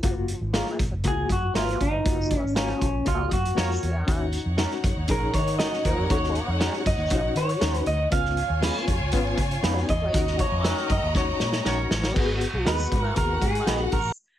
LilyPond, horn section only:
\new Staff \with { instrumentName = "Horn section" } { \time 4/4 \key ees \minor \tempo 4 = 119 r1 | r2 <ges' bes' des''>16 r8. <ges' bes' des''>4 | r1 | r1 |
r1 | r2 <ges' bes' des''>16 r8. <ges' bes' des''>4 | r1 | }